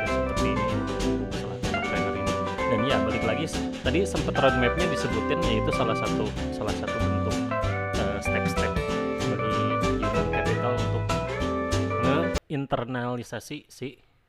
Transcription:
0.05 C2 C3 G3 B3 E4 G4 C5 E5, brush sweep, kick, snare
0.26 B4 D5
0.36 B1 C3 G3 B3 E4 G4, kick, snare, hi-hat pedal
0.55 A4 C5, snare
0.68 G1 C3 G3 B3 E4 G4 B4, brush sweep, kick, snare
0.72 G4
0.87 G3 B3 C4 E4 G4, snare
0.99 A1 C3 G3 B3 E4 G4, kick, snare, hi-hat pedal
1.18 G3 B3 D4 F#4 G4
1.31 B1 B2 G3 B3 D4 F#4, brush sweep, kick, snare
1.62 D2 B2 G3 B3 D4 F#4, kick, snare, hi-hat pedal
1.74 F5
1.82 G3 B3 D4 F#4 G4 D5 F#5, snare
1.95 E2 B2 G3 B3 D4 F#4, brush sweep, kick, snare
2.15 B4 D5
2.26 F#2 B2 G3 B3 D4 F#4 G4, kick, snare, hi-hat pedal
2.46 G4 B4, snare
2.58 D2 D3 A3 C4 F#4 A4 C5, brush sweep, kick, snare
2.77 B4 D5, muted upright bass stroke
2.89 E2 D3 A3 C4 F#4 A4 C5 E5, kick, snare, hi-hat pedal
3.08 A3 C4 D4 F#4 A4 D5 F#5, snare
3.21 F#2 D3 A3 C4 F#4 A4, brush sweep, kick, snare
3.52 D2 D3 A3 C4 D4 F#4 A4, kick, snare, hi-hat pedal
3.71 muted upright bass stroke, snare
3.84 E2 E3 G3 B3 D4 E4 G4, brush sweep, kick, snare
4.15 B1 E3 B3 D4 G4, kick, snare, hi-hat pedal
4.35 E5 G5, snare
4.47 C2 E3 B3 D4 G4, brush sweep, kick, snare
4.66 B4 D5
4.78 D2 E3 B3 D4 G4 B4 D5, kick, snare, hi-hat pedal
4.97 G4 B4, snare
5.09 E2 E3 G3 C4 D4 E4 G4 C5, brush sweep, kick, snare
5.42 A1 E3 C4 D4 G4, kick, snare, hi-hat pedal
5.73 B1 E3 C4 D4 G4 D5, brush sweep, kick, snare
6.05 C2 E3 C4 D4 G4, kick, snare, hi-hat pedal
6.24 snare
6.36 D2 D3 A3 C4 D4 F#4 A4, brush sweep, kick, snare
6.58 muted upright bass stroke
6.67 E2 D3 A3 C4 F#4 A4, kick, snare, hi-hat pedal
6.87 B4 D5, snare
6.99 F#2 D3 A3 C4 F#4 A4, brush sweep, kick, snare
7.30 A2 D3 A3 C4 F#4 A4, kick, snare, hi-hat pedal
7.51 C5 E5
7.61 G2 D3 F#3 B3 D4 G4 D5 F#5, brush sweep, kick, snare
7.93 D2 D3 F#3 G3 B3 D4 F#4 G4, kick, snare, hi-hat pedal
8.24 F#2 D3 F#3 B3 D4 G4 D5 G5
8.45 high tom
8.56 E2 D3 F#3 B3 D4 G4 B4 E5, snare, hi-hat pedal
8.76 A4 D5, muted upright bass stroke, kick, crash
8.88 D2 D3 G3 A3 C4 D4 G4 A4, brush sweep, kick, snare
9.18 B1 D3 G3 C4 D4 G4, kick, snare, hi-hat pedal
9.39 A4 B4 D5
9.50 A1 D3 G3 C4 D4 G4, brush sweep, kick, snare
9.70 B4 D5
9.81 G1 D3 G3 C4 D4 G4 A4 D5, kick, snare, hi-hat pedal
10.02 C5 E5, snare
10.13 E1 E3 G#3 B3 D4 E4 G#4 B4 E5, brush sweep, kick, snare
10.33 D5 E5 G#5
10.45 A1 E3 B3 D4 G#4 B4 E5, kick, snare, hi-hat pedal
10.77 G#1 E3 B3 D4 G#4, brush sweep, kick, snare
11.08 B1 E3 B3 D4 G#4 B4 E5, kick, snare, hi-hat pedal
11.27 A4 D5, snare
11.40 E2 E3 G3 A3 C4 E4 G4 A4, brush sweep, kick, snare
11.71 G2 E3 G3 C4 E4 A4, kick, snare, hi-hat pedal
11.90 A4 B4 D5
12.03 F#2 E3 G3 C4 E4 A4, brush sweep, kick, snare
12.22 B4 D5
12.34 E2 E3 G3 C4 E4, kick, snare, hi-hat pedal

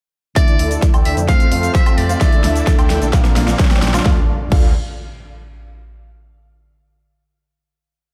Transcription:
0.35 D3 A3 D4 E4 A4 D5 E5, kick, snare, closed hi-hat, riser, shaker
0.48 closed hi-hat, shaker
0.59 D2 A3 D4 E4 D5 E5, open hi-hat
0.71 closed hi-hat, shaker
0.82 kick, snare, closed hi-hat, shaker
0.94 D2 A3 D4 E4 D5 G5, closed hi-hat, high woodblock, shaker
1.05 D2 E5, open hi-hat
1.17 F2, closed hi-hat, shaker
1.27 A3 C4 F4 A4 C5 F5, kick, snare, closed hi-hat, shaker
1.40 closed hi-hat, shaker
1.52 F2 A3 C4 F4 C5 F5, open hi-hat
1.63 closed hi-hat, shaker
1.75 E5, kick, snare, closed hi-hat, shaker
1.86 A3 C4 F4 C5 G5, closed hi-hat, high woodblock, shaker
1.98 F2 D5, open hi-hat
2.09 A3 C4 F4 C5 F5, closed hi-hat, shaker
2.20 D3 A3 D4 E4 A4 D5 E5, kick, snare, closed hi-hat, shaker
2.32 closed hi-hat, shaker
2.44 D2 A3 D4 E4 D5 E5, snare, open hi-hat
2.56 closed hi-hat, shaker
2.67 kick, snare, closed hi-hat, shaker
2.79 D2 A3 D4 E4 D5 G5, closed hi-hat, high woodblock, shaker
2.90 D2, snare, open hi-hat
3.02 A#1, closed hi-hat, shaker
3.12 A#2 F3 A#3 D4 F4 A#4 D5 F5, kick, snare, closed hi-hat, shaker
3.25 snare, closed hi-hat, shaker
3.36 A#1 A#3 D4 F4 D5 F5, snare, open hi-hat
3.48 snare, closed hi-hat, shaker
3.59 kick, snare, closed hi-hat, shaker
3.65 snare
3.71 A#3 D4 F4 D5 G5, snare, closed hi-hat, shaker
3.77 snare
3.82 A#1, snare, open hi-hat
3.88 snare
3.94 A#3 D4 F4 D5 F5, snare, closed hi-hat, high woodblock, shaker
4.00 snare
4.04 D2 D3 A3 D4 F4 A4 D5 F5, kick, snare, impact
4.50 D2 A3 D4 F4 A4 D5 F5, kick, crash

